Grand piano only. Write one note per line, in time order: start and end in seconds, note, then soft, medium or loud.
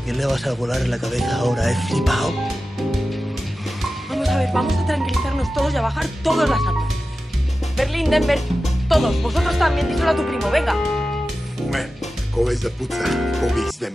0.00 0.71 A5 medium
1.18 1.44 C#3 medium
1.18 1.44 G3 medium
1.18 1.44 B3 medium
1.18 1.44 F#4 medium
1.18 1.47 G5 medium
1.47 1.62 G#5 medium
1.66 1.91 A5 medium
1.90 2.47 D#3 medium
1.90 2.46 G#3 medium
1.90 2.47 C4 medium
1.90 2.47 G4 medium
1.90 2.07 B5 medium
2.10 2.36 C6 medium
2.37 2.45 G5 medium
2.77 3.34 D#3 medium
2.77 3.34 G#3 medium
2.77 3.34 C4 medium
2.77 3.35 G4 medium
3.84 4.10 C6 medium
4.12 4.26 D#5 medium
4.28 4.54 F#5 medium
4.53 4.67 F3 medium
4.53 4.68 A3 medium
4.53 4.68 D#4 medium
4.53 4.68 F#4 medium
4.53 4.70 A#5 loud
4.73 4.99 A5 medium
5.00 5.14 A#5 loud
5.16 5.43 C6 loud
5.43 5.58 A5 medium
5.60 6.27 A#5 medium
6.30 6.44 C#3 medium
6.30 6.44 A#3 medium
6.30 6.44 C4 medium
6.30 6.45 G#4 medium
6.30 6.45 C6 medium
6.48 6.74 C#6 loud
6.76 6.84 A#5 loud
8.06 8.20 E3 medium
8.06 8.20 A#3 medium
8.06 8.20 C4 medium
8.06 8.20 G#4 medium
8.94 9.08 D#3 medium
8.94 9.08 A#3 medium
8.94 9.08 C4 medium
8.94 9.08 G4 medium
9.81 10.38 D#3 medium
9.81 10.38 G3 medium
9.81 10.38 A#3 medium
9.81 10.38 C4 medium
9.81 10.38 G4 medium
11.57 11.71 D#3 medium
11.57 11.72 G#3 medium
11.57 11.71 B3 medium
11.57 11.72 C#4 medium
11.57 11.72 F4 medium
13.04 13.30 D#3 medium
13.04 13.31 G3 medium
13.04 13.31 A#3 medium
13.04 13.31 C4 medium
13.04 13.31 G4 medium